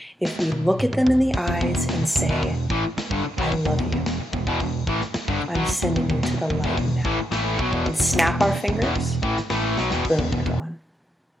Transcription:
0.25 snare
0.39 snare
0.52 high tom
0.79 mid tom
0.93 mid tom
1.07 floor tom
1.34 muted picked electric bass stroke, muted overdriven electric guitar stroke, muted distorted electric guitar stroke, kick, open hi-hat
1.47 E1 E2 B2, kick
1.61 E1 E2 B2, kick
1.75 E1 E2 B2, kick
1.88 E1 E2 B2, snare, open hi-hat
2.03 muted picked electric bass stroke, muted distorted electric guitar stroke, muted overdriven electric guitar stroke
2.16 E1 E2 B2, kick
2.29 E1 E2 B2, kick
2.43 E1 E2 B2, kick, open hi-hat
2.70 A1 A2 E3, kick
2.84 muted distorted electric guitar stroke, muted picked electric bass stroke, muted overdriven electric guitar stroke
2.97 muted distorted electric guitar stroke, muted picked electric bass stroke, muted overdriven electric guitar stroke, snare, open hi-hat
3.11 G1 G2 D3, kick
3.24 muted picked electric bass stroke, muted distorted electric guitar stroke, muted overdriven electric guitar stroke
3.38 B1 B2 F#3, kick
3.52 muted distorted electric guitar stroke, muted picked electric bass stroke, muted overdriven electric guitar stroke, kick, open hi-hat
3.65 E1 E2 B2, kick
3.79 E1 E2 B2, kick
3.92 E1 E2 B2, kick
4.06 E1 E2 B2, snare, open hi-hat
4.20 muted picked electric bass stroke, muted overdriven electric guitar stroke, muted distorted electric guitar stroke
4.33 E1 E2 B2, kick
4.46 E1 E2 B2, kick
4.60 E1 E2 B2, kick, open hi-hat
4.87 A1 A2 E3, kick
5.01 muted distorted electric guitar stroke, muted overdriven electric guitar stroke, muted picked electric bass stroke, snare
5.14 muted overdriven electric guitar stroke, muted distorted electric guitar stroke, muted picked electric bass stroke, snare, open hi-hat
5.28 G1 G2 D3, kick
5.42 muted overdriven electric guitar stroke, muted picked electric bass stroke, muted distorted electric guitar stroke
5.55 B1 B2 F#3, kick
5.69 muted overdriven electric guitar stroke, muted picked electric bass stroke, muted distorted electric guitar stroke, kick, open hi-hat
5.82 E1 E2 B2, kick
5.96 E1 E2 B2, kick
6.10 E1 E2 B2, kick
6.23 E1 E2 B2, snare, open hi-hat
6.36 muted picked electric bass stroke, muted overdriven electric guitar stroke, muted distorted electric guitar stroke
6.50 E1 E2 B2, kick
6.63 E1 E2 B2, kick
6.77 E1 E2 B2, kick, open hi-hat
7.04 A1 A2 E3, kick
7.18 muted overdriven electric guitar stroke, muted distorted electric guitar stroke, muted picked electric bass stroke
7.31 A1 A2 E3 A3, snare, open hi-hat
7.58 B1 B2 F#3, kick
7.71 E1 E2 B2, kick
7.86 muted picked electric bass stroke, muted overdriven electric guitar stroke, muted distorted electric guitar stroke, kick, open hi-hat
7.99 E1 E2 B2, kick
8.13 E1 E2 B2, kick
8.26 E1 E2 B2, kick
8.40 E1 E2 B2, snare, open hi-hat
8.54 muted overdriven electric guitar stroke, muted picked electric bass stroke, muted distorted electric guitar stroke
8.68 E1 E2 B2, kick
8.82 E1 E2 B2, kick, snare
8.95 E1 E2 B2, kick, open hi-hat
9.22 A1 A2 E3, kick
9.37 muted overdriven electric guitar stroke, muted distorted electric guitar stroke, muted picked electric bass stroke, snare
9.50 A1 A2 E3 A3, snare, open hi-hat
9.77 B1 B2 F#3, snare
9.91 E1 E2 B2, snare
10.05 muted picked electric bass stroke, muted distorted electric guitar stroke, muted overdriven electric guitar stroke, kick, open hi-hat, crash
10.19 E1 E2 B2, kick
10.32 E1 E2 B2, kick
10.46 E1 E2 B2, kick

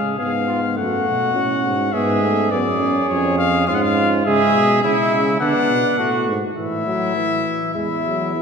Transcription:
Already playing: C#3 G#3 G#4 F5
0.18 G#2 B3 G#4 F5
0.48 F4
0.77 F#2 A3 F#4 F#5
1.08 B2
1.34 A2 C#4
1.65 G#2
1.92 G#2 B3 G#4 E5
2.22 A3
2.51 F#2 B3 G#4 D5
2.80 C#4
3.09 F2 C#5
3.38 F5
3.67 G#2 C#4 F4 F5
3.75 F#5
3.82 F5
4.25 C#3 G#3 G#4 E5
4.55 B2
4.82 C#3 G#3 E4 E5
5.12 C#3
5.40 D3 B3 D4 F#5
5.70 B2
5.98 A2 A3 F#4
6.28 G#2
6.56 A2 E3 E4 E5
6.86 F#3
7.16 E3
7.74 E2 G#3 E4 E5
8.05 F#3
8.35 E3

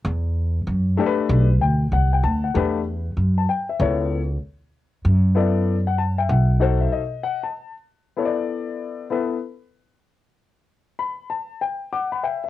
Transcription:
0.05 E2
0.67 F#2
0.97 A3 D4 G4 A4
1.06 B4
1.29 B1
1.61 D2 G5
1.92 C2 F#5
2.13 G5
2.23 D2 A5
2.44 F#5
2.54 E2 A3 D4 G4 B4
3.17 F#2
3.38 A5
3.49 G5
3.69 E5
3.79 C#2 B3 E4 A4 C#5
5.05 F#2
5.35 B3 E4 A4 D5
5.87 F#5
5.98 A5
6.18 E5 G5
6.29 B1 F#5
6.60 D#4 F#4 A4 C5 F#5
6.81 E5
6.92 D#5
7.23 F#5
7.43 A5
8.17 B3 E4 A4 C#5
8.25 D5
9.10 B3 E4 A4 B4
10.99 B5
11.30 A5
11.61 G5
11.92 F#5 D6
12.12 F#5 B5
12.23 E5 G5
12.44 E5

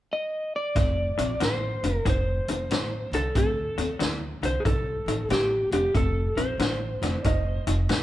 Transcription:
0.13 D#5
0.56 D5
0.75 F1 F2 C3, kick, snare, closed hi-hat
1.18 A#1 F2 C3, closed hi-hat
1.40 A1 F2 D3, snare, closed hi-hat
1.44 C5
1.83 F1 F2 D3, closed hi-hat
1.93 A#4
2.05 F1 F2 D#3, kick, closed hi-hat
2.10 C5
2.48 F1 F2 D#3, closed hi-hat
2.69 A1 F2 D3, snare, closed hi-hat
3.11 C2 F2 D3 A4, closed hi-hat
3.35 D2 F2 C3 A4, kick, closed hi-hat
3.77 D#2 F2 C3, closed hi-hat
3.99 D2 F2 D3, snare, closed hi-hat
4.42 C2 F2 D3 C5, closed hi-hat
4.60 G#4
4.65 C2 F2 D#3 A4, kick, closed hi-hat
5.06 A1 F2 D#3, closed hi-hat
5.29 A1 F2 D3 G4, snare, closed hi-hat
5.71 F1 F2 D3 G4, closed hi-hat
5.94 F1 F2 C3 A4, kick, closed hi-hat
6.36 A#1 F2 C3 C5, closed hi-hat
6.58 A1 F2 D3, snare, closed hi-hat
7.02 F1 F2 D3, snare, closed hi-hat
7.22 F1 F2 D#3 D5, kick, closed hi-hat
7.26 D#5
7.67 F1 F2 D#3, closed hi-hat
7.89 A1 F2 D3, snare, closed hi-hat

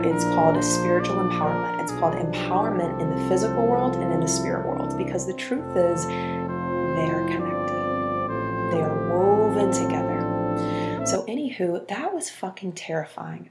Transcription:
Already playing: E4 A4
0.10 A#1 F3 D4 A#4
0.55 C5
1.00 F3 D4 D5
1.45 A#4
1.89 B1 F3 D4 G#4
2.34 G4
2.80 C2 F3 C4 A4
3.73 F4
4.20 E4
4.64 C2 E3 D4
5.13 C4
5.57 F1 F3 C4 A4
6.48 F3 C4 F4 C5
6.95 E4
7.39 G1 D4 D5
7.84 C4
8.29 A1 F3 A3 C4 C5
8.75 G4
9.18 F3 C4 A4
10.08 D4
10.97 A1 A3 C4 E5

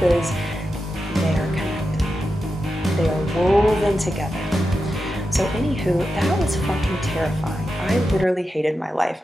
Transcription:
0.10 A1 A2 E3 A3, kick, open hi-hat
0.31 G#1 G#2 D#3 G#3, open hi-hat
0.52 G#1 G#2 D#3, open hi-hat
0.73 G#1 G#2 D#3, open hi-hat
0.94 G#1 G#2 D#3 G#3, open hi-hat
1.15 F#2 G#2 D#3, snare, open hi-hat
1.36 G#1 G#2 D#3, kick, open hi-hat
1.58 G#1 G#2 D#3 G#3, open hi-hat
1.78 G#1 G#2 D#3, open hi-hat
2.00 G#1 G#2 D#3 G#3, kick, open hi-hat
2.19 G#1 G#2 D#3, open hi-hat
2.41 G#1 G#2 D#3, open hi-hat
2.61 G#1 G#2 D#3 G#3, open hi-hat
2.83 F#2 G#2 D#3, snare, open hi-hat
3.05 G#1 G#2 D#3, kick, open hi-hat
3.25 G#1 G#2 D#3 G#3, snare
3.46 B1 B2 F#3 B3, mid tom
3.58 floor tom
3.67 G#1 G#2 D#3 G#3, open hi-hat
3.80 snare
3.89 G#1 G#2 D#3, open hi-hat
4.10 G#1 G#2 D#3, open hi-hat
4.31 G#1 G#2 D#3 G#3, open hi-hat
4.52 F#2 G#2 D#3, snare, open hi-hat
4.72 G#1 G#2 D#3, kick, open hi-hat
4.93 G#1 G#2 D#3 G#3, open hi-hat
5.14 G#1 G#2 D#3, open hi-hat
5.35 G#1 G#2 D#3 G#3, kick, open hi-hat
5.47 snare
5.56 G#1 G#2 D#3, open hi-hat
5.77 G#1 G#2 D#3, open hi-hat
5.99 G#1 G#2 D#3 G#3, open hi-hat
6.18 F#2 G#2 D#3, snare, open hi-hat
6.41 C#2 G#2 D#3, kick, open hi-hat
6.62 D2 D3 A3 D4, open hi-hat
6.83 A1 A2 E3 A3, kick, open hi-hat
7.04 G#1 G#2 D#3 G#3, open hi-hat
7.25 G#1 G#2 D#3, open hi-hat
7.45 G#1 G#2 D#3, open hi-hat
7.67 G#1 G#2 D#3 G#3, open hi-hat
7.88 F#2 G#2 D#3, snare, open hi-hat
8.10 G#1 G#2 D#3, kick, open hi-hat

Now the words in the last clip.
is they are connected, they are woven together. So, anywho, that was fucking terrifying. I literally hated my life.